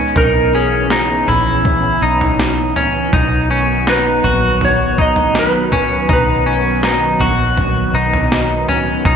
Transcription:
0.00 0.12 A#1 medium
0.00 0.14 G#3 medium
0.00 0.13 B3 medium
0.00 0.17 C#4 medium
0.00 0.14 D#4 medium
0.00 0.17 B4 loud
0.16 1.24 B1 loud
0.16 3.10 E3 medium
0.16 9.01 B3 medium
0.16 3.10 C#4 medium
0.16 0.54 D#4 medium
0.16 0.55 A#4 loud
0.16 kick loud
0.16 floor tom loud
0.16 tambourine medium
0.53 0.91 C#4 medium
0.53 1.99 G#4 medium
0.53 tambourine medium
0.90 1.28 D#4 medium
0.90 snare loud
0.90 tambourine medium
1.28 1.98 A#1 medium
1.28 2.02 E4 medium
1.28 floor tom medium
1.28 tambourine medium
1.65 kick medium
1.65 floor tom medium
2.02 2.72 B1 loud
2.02 2.76 D#4 medium
2.02 tambourine medium
2.21 floor tom medium
2.39 snare loud
2.39 tambourine medium
2.76 3.13 C#4 medium
2.76 floor tom medium
2.76 tambourine medium
3.13 4.20 B1 loud
3.13 9.15 D#3 medium
3.13 9.02 F#3 medium
3.13 3.50 D#4 medium
3.13 kick loud
3.13 floor tom loud
3.13 tambourine medium
3.50 3.87 C#4 medium
3.50 tambourine medium
3.87 4.24 D#4 medium
3.87 4.64 B4 medium
3.87 snare loud
3.87 tambourine medium
4.24 6.05 A#1 medium
4.24 4.98 F#4 medium
4.24 floor tom medium
4.24 tambourine medium
4.61 5.01 C#5 medium
4.61 floor tom medium
4.98 5.72 D#4 medium
4.98 5.38 D#5 loud
4.98 kick medium
4.98 tambourine medium
5.16 floor tom medium
5.35 snare loud
5.35 tambourine medium
5.39 6.12 B4 medium
5.72 6.09 C#4 medium
5.72 kick medium
5.72 floor tom medium
5.72 tambourine medium
6.09 7.17 B1 loud
6.09 6.46 D#4 loud
6.09 7.18 B4 medium
6.09 kick loud
6.09 floor tom loud
6.09 tambourine medium
6.46 6.83 C#4 medium
6.46 tambourine medium
6.83 7.21 D#4 medium
6.83 snare loud
6.83 tambourine medium
7.20 7.90 A#1 medium
7.20 7.95 F#4 medium
7.20 floor tom medium
7.20 tambourine medium
7.57 kick medium
7.57 floor tom medium
7.94 8.64 B1 loud
7.94 8.68 D#4 medium
7.94 tambourine medium
8.13 floor tom medium
8.32 snare loud
8.32 tambourine medium
8.68 9.05 C#4 medium
8.68 floor tom medium
8.68 tambourine medium
9.05 9.15 B1 loud
9.05 9.15 G#3 medium
9.05 9.15 B3 medium
9.05 9.15 D#4 medium
9.05 kick loud
9.05 floor tom loud
9.05 tambourine medium

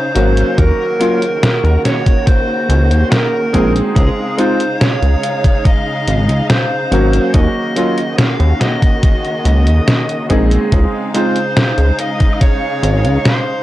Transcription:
0.00 0.55 C#3 medium
0.00 0.55 C#4 medium
0.00 0.55 D#4 medium
0.00 0.59 C5 medium
0.00 0.55 F5 medium
0.15 0.43 G#1 medium
0.15 0.95 F#3 medium
0.15 0.95 A#3 medium
0.15 0.95 C#4 medium
0.15 0.96 F#4 loud
0.15 closed hi-hat medium
0.37 closed hi-hat medium
0.58 0.72 D#2 loud
0.58 3.93 C#3 medium
0.58 3.93 D#3 medium
0.58 3.93 A#3 medium
0.58 3.93 F#4 loud
0.58 1.81 A#4 loud
0.58 kick loud
0.58 closed hi-hat medium
1.00 1.21 F#3 medium
1.00 1.21 A#3 medium
1.00 1.21 C#4 medium
1.00 1.22 F4 loud
1.00 closed hi-hat medium
1.22 closed hi-hat medium
1.43 snare loud
1.43 closed hi-hat medium
1.64 1.77 D#2 medium
1.64 closed hi-hat soft
1.85 2.25 C#5 medium
1.85 snare medium
1.85 closed hi-hat medium
2.06 kick loud
2.06 closed hi-hat medium
2.27 3.08 C5 medium
2.27 kick loud
2.27 closed hi-hat medium
2.69 2.92 C#2 loud
2.69 closed hi-hat medium
2.90 3.04 D#2 loud
2.90 closed hi-hat medium
3.11 3.71 A#4 medium
3.11 snare loud
3.11 closed hi-hat medium
3.53 3.82 A#1 medium
3.53 4.33 G#3 medium
3.53 4.33 C4 medium
3.53 4.33 D#4 medium
3.53 4.34 G#4 loud
3.53 kick medium
3.53 closed hi-hat medium
3.76 closed hi-hat medium
3.96 4.10 C#2 loud
3.96 7.31 C#3 medium
3.96 7.31 G#3 medium
3.96 7.31 D#4 medium
3.96 4.40 G#4 loud
3.96 7.31 F5 loud
3.96 kick loud
3.96 closed hi-hat medium
4.37 4.59 G#3 medium
4.37 4.59 C4 medium
4.37 4.59 D#4 medium
4.37 4.60 F4 loud
4.37 4.81 C5 loud
4.37 closed hi-hat medium
4.60 closed hi-hat medium
4.81 5.65 C#5 loud
4.81 snare loud
4.81 closed hi-hat medium
5.02 5.16 C#2 medium
5.02 closed hi-hat soft
5.23 closed hi-hat medium
5.44 kick loud
5.44 closed hi-hat medium
5.65 6.46 D#5 medium
5.65 kick loud
5.65 closed hi-hat medium
6.07 6.30 G#1 medium
6.07 closed hi-hat medium
6.28 6.42 C#2 loud
6.28 closed hi-hat medium
6.50 7.34 C5 loud
6.50 snare loud
6.50 closed hi-hat medium
6.91 7.19 G#1 medium
6.91 7.71 F#3 medium
6.91 7.72 A#3 medium
6.91 7.72 C#4 medium
6.91 7.72 F#4 loud
6.91 closed hi-hat medium
7.13 closed hi-hat medium
7.34 7.48 D#2 loud
7.34 10.69 C#3 medium
7.34 10.69 D#3 medium
7.34 10.69 A#3 medium
7.34 10.69 F#4 medium
7.34 8.15 D#5 loud
7.34 kick loud
7.34 closed hi-hat medium
7.76 7.97 F#3 medium
7.76 7.97 A#3 medium
7.76 7.98 C#4 medium
7.76 7.98 F4 loud
7.76 closed hi-hat medium
7.98 closed hi-hat soft
8.18 8.58 F5 loud
8.18 snare loud
8.18 closed hi-hat medium
8.40 8.53 D#2 medium
8.40 closed hi-hat soft
8.61 10.26 D#5 loud
8.61 snare medium
8.61 closed hi-hat medium
8.82 kick loud
8.82 closed hi-hat medium
9.03 kick loud
9.03 closed hi-hat medium
9.25 closed hi-hat soft
9.45 9.68 C#2 loud
9.45 closed hi-hat medium
9.67 9.80 D#2 loud
9.67 closed hi-hat medium
9.88 snare loud
9.88 closed hi-hat medium
10.09 closed hi-hat soft
10.29 10.58 A#1 medium
10.29 11.09 G#3 medium
10.29 11.09 C4 medium
10.29 11.10 D#4 medium
10.29 11.10 G#4 loud
10.29 kick medium
10.29 closed hi-hat medium
10.51 closed hi-hat medium
10.72 10.86 C#2 medium
10.72 13.63 C#3 medium
10.72 13.63 G#3 medium
10.72 13.63 D#4 medium
10.72 13.63 F5 medium
10.72 kick loud
10.72 closed hi-hat medium
11.14 11.35 G#3 medium
11.14 11.35 C4 medium
11.14 11.36 D#4 medium
11.14 11.36 F4 medium
11.14 12.00 C5 loud
11.14 closed hi-hat medium
11.36 closed hi-hat soft
11.57 snare loud
11.57 closed hi-hat medium
11.78 11.91 C#2 medium
11.78 closed hi-hat soft
11.99 12.33 D#5 loud
11.99 closed hi-hat medium
12.20 kick loud
12.20 closed hi-hat medium
12.34 12.41 D#5 medium
12.41 13.26 C#5 medium
12.41 kick loud
12.41 closed hi-hat medium
12.83 13.06 G#1 medium
12.83 closed hi-hat medium
13.05 13.18 C#2 loud
13.05 closed hi-hat soft
13.25 13.63 C5 loud
13.25 snare loud
13.25 closed hi-hat medium

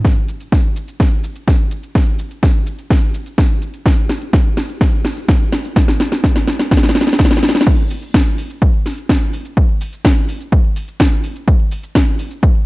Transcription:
0.05 kick loud
0.05 snare soft
0.05 closed hi-hat medium
0.05 cabasa soft
0.17 closed hi-hat soft
0.28 closed hi-hat medium
0.28 cabasa medium
0.40 closed hi-hat medium
0.40 cabasa soft
0.52 kick loud
0.52 snare soft
0.52 closed hi-hat medium
0.52 cabasa soft
0.76 closed hi-hat medium
0.76 cabasa medium
0.88 closed hi-hat medium
0.88 cabasa soft
1.00 kick loud
1.00 snare medium
1.00 closed hi-hat medium
1.00 cabasa soft
1.24 closed hi-hat medium
1.24 cabasa medium
1.36 closed hi-hat medium
1.36 cabasa soft
1.48 kick loud
1.48 snare medium
1.48 closed hi-hat medium
1.48 cabasa soft
1.71 closed hi-hat medium
1.71 cabasa medium
1.83 closed hi-hat medium
1.83 cabasa soft
1.95 kick loud
1.95 snare medium
1.95 closed hi-hat medium
1.95 cabasa soft
2.07 closed hi-hat soft
2.19 closed hi-hat medium
2.19 cabasa medium
2.31 closed hi-hat medium
2.31 cabasa soft
2.43 kick loud
2.43 snare medium
2.43 closed hi-hat medium
2.43 cabasa soft
2.67 closed hi-hat medium
2.67 cabasa medium
2.79 closed hi-hat medium
2.79 cabasa soft
2.90 kick loud
2.90 snare medium
2.90 closed hi-hat medium
2.90 cabasa soft
3.14 closed hi-hat medium
3.14 cabasa medium
3.26 closed hi-hat medium
3.26 cabasa soft
3.38 kick loud
3.38 snare medium
3.38 closed hi-hat medium
3.38 cabasa soft
3.62 closed hi-hat medium
3.62 cabasa medium
3.74 closed hi-hat medium
3.74 cabasa soft
3.86 kick loud
3.86 snare medium
3.86 closed hi-hat medium
3.86 cabasa soft
3.98 closed hi-hat soft
4.09 snare medium
4.09 closed hi-hat medium
4.09 cabasa medium
4.21 closed hi-hat medium
4.21 cabasa soft
4.33 kick loud
4.33 snare medium
4.33 closed hi-hat medium
4.33 cabasa soft
4.57 snare medium
4.57 closed hi-hat medium
4.57 cabasa medium
4.69 closed hi-hat medium
4.69 cabasa soft
4.81 kick loud
4.81 snare medium
4.81 closed hi-hat medium
4.81 cabasa soft
5.05 snare medium
5.05 closed hi-hat medium
5.05 cabasa medium
5.17 closed hi-hat medium
5.17 cabasa soft
5.29 kick loud
5.29 snare medium
5.29 closed hi-hat medium
5.29 cabasa soft
5.52 snare medium
5.52 closed hi-hat medium
5.52 cabasa medium
5.64 closed hi-hat medium
5.64 cabasa soft
5.76 kick loud
5.76 snare medium
5.76 closed hi-hat medium
5.76 cabasa soft
5.88 snare medium
5.88 closed hi-hat soft
6.00 snare medium
6.00 closed hi-hat medium
6.00 cabasa medium
6.12 snare medium
6.12 closed hi-hat medium
6.12 cabasa soft
6.24 kick loud
6.24 snare loud
6.24 closed hi-hat medium
6.24 cabasa soft
6.36 snare medium
6.48 snare medium
6.48 closed hi-hat medium
6.48 cabasa medium
6.59 snare medium
6.59 closed hi-hat medium
6.59 cabasa soft
6.71 kick loud
6.71 snare loud
6.71 closed hi-hat medium
6.71 cabasa soft
6.77 snare medium
6.83 snare medium
6.83 closed hi-hat soft
6.89 snare medium
6.95 snare loud
6.95 closed hi-hat medium
6.95 cabasa medium
7.01 snare medium
7.07 snare medium
7.07 closed hi-hat medium
7.07 cabasa soft
7.13 snare medium
7.19 kick loud
7.19 snare loud
7.19 closed hi-hat medium
7.19 cabasa soft
7.25 snare medium
7.31 snare medium
7.37 snare medium
7.43 snare loud
7.43 closed hi-hat medium
7.43 cabasa medium
7.49 snare loud
7.55 snare medium
7.55 closed hi-hat medium
7.55 cabasa soft
7.61 snare loud
7.67 kick loud
7.67 closed hi-hat medium
7.67 crash loud
7.67 cabasa soft
7.79 closed hi-hat soft
7.90 open hi-hat loud
7.90 cabasa medium
8.02 closed hi-hat medium
8.02 cabasa soft
8.14 kick loud
8.14 snare loud
8.14 closed hi-hat medium
8.14 cabasa soft
8.38 open hi-hat loud
8.38 cabasa medium
8.50 closed hi-hat medium
8.50 cabasa soft
8.62 kick loud
8.62 closed hi-hat medium
8.62 cabasa soft
8.74 closed hi-hat soft
8.86 snare soft
8.86 open hi-hat loud
8.86 cabasa medium
8.98 closed hi-hat medium
8.98 cabasa soft
9.09 kick loud
9.09 snare loud
9.09 closed hi-hat medium
9.09 cabasa soft
9.33 open hi-hat loud
9.33 cabasa medium
9.45 closed hi-hat medium
9.45 cabasa soft
9.57 kick loud
9.57 closed hi-hat medium
9.57 cabasa soft
9.69 closed hi-hat soft
9.81 open hi-hat loud
9.81 cabasa medium
9.93 closed hi-hat medium
9.93 cabasa soft
10.05 kick loud
10.05 snare loud
10.05 closed hi-hat medium
10.05 cabasa soft
10.29 open hi-hat loud
10.29 cabasa medium
10.41 closed hi-hat medium
10.41 cabasa soft
10.52 kick loud
10.52 closed hi-hat medium
10.52 cabasa soft
10.64 closed hi-hat soft
10.76 open hi-hat loud
10.76 cabasa medium
10.88 closed hi-hat medium
10.88 cabasa soft
11.00 kick loud
11.00 snare loud
11.00 closed hi-hat medium
11.00 cabasa soft
11.24 open hi-hat loud
11.24 cabasa medium
11.36 closed hi-hat medium
11.36 cabasa soft
11.48 kick loud
11.48 closed hi-hat medium
11.48 cabasa soft
11.60 closed hi-hat soft
11.72 open hi-hat loud
11.72 cabasa medium
11.83 closed hi-hat medium
11.83 cabasa soft
11.95 kick loud
11.95 snare loud
11.95 closed hi-hat medium
11.95 cabasa soft
12.19 open hi-hat loud
12.19 cabasa medium
12.31 closed hi-hat medium
12.31 cabasa soft
12.43 kick loud
12.43 closed hi-hat medium
12.43 cabasa soft
12.55 closed hi-hat soft

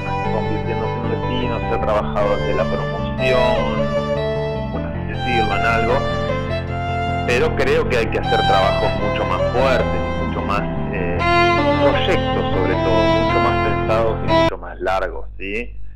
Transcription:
0.00 0.24 G3 medium
0.00 0.45 D4 medium
0.00 0.26 B4 medium
0.00 0.83 B4 medium
0.06 0.22 F1 medium
0.06 0.63 G4 medium
0.25 0.41 G1 medium
0.25 1.81 G3 medium
0.25 0.64 A4 medium
0.45 0.61 G1 medium
0.45 1.03 D4 medium
0.64 0.80 G1 medium
0.64 1.61 G4 medium
0.64 1.01 A4 medium
0.84 1.00 G1 medium
0.84 1.22 B4 medium
1.03 1.19 G1 medium
1.03 1.42 D4 medium
1.03 1.43 A4 medium
1.23 1.39 G1 medium
1.23 1.85 B4 medium
1.41 1.58 F1 medium
1.41 2.21 D4 medium
1.41 1.71 B4 medium
1.61 1.77 C2 medium
1.61 1.85 G4 medium
1.80 1.96 D2 medium
1.80 3.37 D3 medium
2.01 2.17 D2 medium
2.01 2.60 A3 medium
2.20 2.36 D2 medium
2.20 3.18 D4 medium
2.20 2.61 C5 medium
2.39 2.55 D2 medium
2.39 2.79 A4 medium
2.59 2.75 D2 medium
2.59 2.99 A3 medium
2.59 2.98 D5 medium
2.78 2.94 D2 medium
2.78 3.96 A4 medium
2.99 3.14 C2 medium
2.99 3.58 A3 medium
3.18 3.34 C2 medium
3.18 3.29 C4 medium
3.18 3.59 E5 loud
3.29 3.76 D4 soft
3.37 3.53 D2 medium
3.37 4.94 D3 medium
3.57 3.73 D2 medium
3.57 4.16 A3 medium
3.57 3.80 C5 medium
3.76 3.92 D2 medium
3.76 4.74 D4 medium
3.76 4.18 D5 medium
3.96 4.12 D2 medium
3.96 4.36 A4 medium
4.15 4.31 D2 medium
4.15 4.55 A3 medium
4.15 4.74 E5 medium
4.36 4.51 D2 medium
4.36 5.91 A4 medium
4.55 4.70 C2 medium
4.55 5.33 A3 medium
4.74 4.90 E2 medium
4.74 4.98 D4 medium
4.94 5.09 F1 medium
4.94 6.48 F3 medium
5.13 5.29 F1 medium
5.13 5.53 C4 medium
5.13 5.54 G5 medium
5.31 5.48 F1 medium
5.31 5.71 A3 medium
5.51 5.67 F1 medium
5.51 6.29 C4 medium
5.51 5.92 F5 loud
5.70 5.87 F1 medium
5.70 6.09 A3 medium
5.90 6.06 F1 medium
5.90 7.46 F4 medium
5.90 6.30 D5 medium
6.10 6.26 E1 medium
6.10 6.87 A3 medium
6.29 6.45 G1 medium
6.29 6.69 C4 medium
6.29 6.48 C5 medium
6.49 6.65 F1 medium
6.49 8.05 F3 medium
6.49 6.58 E5 medium
6.68 6.84 F1 medium
6.68 7.08 C4 medium
6.68 7.42 F5 medium
6.88 7.04 F1 loud
6.88 7.26 A3 medium
7.07 7.23 F1 medium
7.07 7.85 C4 medium
7.27 7.43 F1 loud
7.27 7.65 A3 medium
7.46 7.62 F1 medium
7.46 8.09 F4 medium
7.66 7.82 E1 medium
7.66 8.09 A3 medium
7.85 8.01 F1 medium
7.85 8.24 C4 medium
8.04 8.20 E1 medium
8.04 9.60 E3 medium
8.23 8.39 E1 medium
8.23 8.63 C4 medium
8.23 8.64 G5 loud
8.42 8.59 E1 loud
8.42 8.82 G3 medium
8.62 8.78 E1 medium
8.62 9.41 C4 medium
8.62 9.00 E5 medium
8.82 8.98 E1 loud
8.82 9.21 G3 medium
9.01 9.18 E1 medium
9.01 10.56 E4 medium
9.01 9.41 C5 medium
9.21 9.37 E1 medium
9.21 9.99 G3 medium
9.39 9.56 F1 medium
9.39 9.81 C4 medium
9.39 9.60 D5 medium
9.59 9.76 E2 medium
9.59 11.16 E3 medium
9.59 9.82 E5 medium
9.79 9.95 E2 medium
9.79 10.19 C4 medium
9.79 10.58 C5 medium
9.98 10.15 E2 loud
9.98 10.37 G3 medium
10.18 10.34 E2 loud
10.18 10.96 C4 medium
10.37 10.53 E2 loud
10.37 10.77 G3 medium
10.57 10.73 E2 medium
10.57 11.20 E4 medium
10.77 10.93 D2 loud
10.77 11.20 G3 medium
10.96 11.12 E2 medium
10.96 11.74 C4 medium
11.15 11.31 F1 loud
11.15 12.70 F3 medium
11.19 11.59 F4 loud
11.34 11.50 F1 medium
11.34 11.92 A3 medium
11.53 11.70 F1 loud
11.53 12.13 F4 medium
11.58 11.96 D4 loud
11.73 11.89 F1 medium
11.73 12.52 C4 medium
11.93 12.09 F1 loud
11.93 12.31 A3 medium
11.93 12.12 C4 medium
12.12 12.28 F1 medium
12.12 12.55 C4 medium
12.31 12.47 E1 loud
12.31 12.90 A3 medium
12.51 12.67 G1 medium
12.51 13.29 C4 medium
12.51 12.74 D4 medium
12.71 12.87 F1 medium
12.71 14.26 F3 medium
12.71 13.31 E4 loud
12.89 13.05 F1 loud
12.89 13.48 A3 medium
13.09 13.25 F1 loud
13.09 13.67 F4 medium
13.28 13.44 F1 loud
13.28 14.07 C4 medium
13.28 13.87 F4 medium
13.47 13.64 F1 loud
13.47 13.87 A3 medium
13.67 13.83 F1 loud
13.67 14.30 F4 medium
13.87 14.03 E1 medium
13.87 14.30 A3 medium
14.06 14.22 F1 medium
14.06 14.49 C4 medium
14.26 14.42 E1 loud
14.26 14.49 E3 medium
14.26 14.49 E4 loud
14.45 14.49 E1 medium

